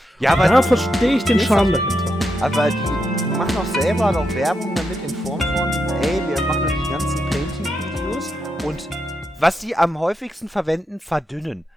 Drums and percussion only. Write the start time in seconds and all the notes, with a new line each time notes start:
0.29 kick, shaker
0.46 low conga, shaker
0.63 shaker
0.79 shaker
0.93 kick, snare, shaker
1.26 shaker
1.43 shaker
1.57 kick, shaker
1.75 shaker
1.90 shaker
2.07 shaker
2.21 kick, snare, shaker
2.38 shaker
2.53 high conga, shaker
2.70 low conga, shaker
2.85 kick, shaker
3.01 low conga, shaker
3.18 shaker
3.34 shaker
3.48 kick, snare, shaker
3.81 shaker
3.98 shaker
4.12 kick, shaker
4.29 snare, shaker
4.45 shaker
4.61 shaker
4.76 kick, snare, shaker
4.93 shaker
5.08 high conga, shaker
5.24 low conga, shaker
5.40 kick, shaker
5.56 low conga, shaker
5.73 shaker
5.88 shaker
6.03 kick, snare, shaker
6.36 shaker
6.53 shaker
6.67 kick, shaker
6.85 shaker
7.00 shaker
7.16 shaker
7.31 kick, snare, shaker
7.49 shaker
7.63 high conga, shaker
7.79 low conga, shaker
7.95 kick, shaker
8.11 low conga, shaker
8.28 shaker
8.45 shaker
8.59 kick, snare, shaker
8.92 shaker
9.08 shaker
9.23 kick, shaker
9.39 snare, shaker
9.55 shaker
9.72 shaker
9.86 kick, snare, shaker
10.04 shaker
10.18 high conga, shaker
10.34 low conga, shaker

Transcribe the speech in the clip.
Ja, Und da verstehe ich den Charme doch- dahinter. Aber die, die machen auch selber doch Werbung damit in Form von, ey, wir machen nur die ganzen Painting-Videos und was die am häufigsten verwenden, verdünnen.